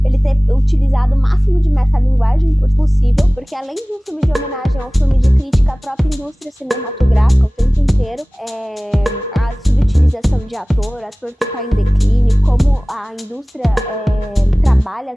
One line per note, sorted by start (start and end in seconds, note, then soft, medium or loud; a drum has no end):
0.00 3.15 G1 medium
3.18 3.33 F1 loud
3.18 kick loud
3.18 shaker medium
3.47 shaker soft
3.77 shaker medium
4.06 shaker soft
4.23 kick loud
4.35 cross-stick medium
4.35 shaker medium
4.65 kick loud
4.94 5.21 F1 medium
4.94 shaker medium
5.11 kick medium
5.24 5.38 C2 loud
5.24 shaker soft
5.53 5.68 F1 loud
5.53 kick loud
5.53 shaker medium
5.82 shaker soft
5.99 kick loud
6.12 shaker medium
6.41 shaker soft
6.71 cross-stick medium
6.71 shaker medium
7.00 7.29 C2 loud
7.00 kick medium
7.29 7.44 C2 loud
7.29 shaker medium
7.59 7.74 D#1 loud
7.59 shaker soft
7.75 7.87 F1 medium
7.88 8.03 G1 loud
7.88 kick loud
7.88 shaker medium
8.18 shaker soft
8.47 shaker medium
8.77 shaker soft
8.94 kick loud
9.06 cross-stick loud
9.06 shaker medium
9.36 kick loud
9.65 9.91 G1 medium
9.65 shaker medium
9.82 kick medium
9.94 10.09 D2 loud
9.94 shaker soft
10.24 10.39 G1 loud
10.24 kick loud
10.24 shaker soft
10.53 shaker soft
10.70 kick loud
10.83 shaker medium
11.12 shaker soft
11.41 cross-stick loud
11.41 shaker medium
11.72 12.57 G1 medium
11.72 kick medium
12.00 shaker soft
12.30 shaker soft
12.60 12.74 F1 loud
12.60 kick loud
12.60 shaker soft
12.89 shaker soft
13.18 shaker soft
13.48 shaker soft
13.65 kick loud
13.77 cross-stick medium
13.77 shaker medium
14.07 kick loud
14.36 14.62 F1 medium
14.36 shaker soft
14.53 kick medium
14.65 14.80 C2 loud
14.65 shaker soft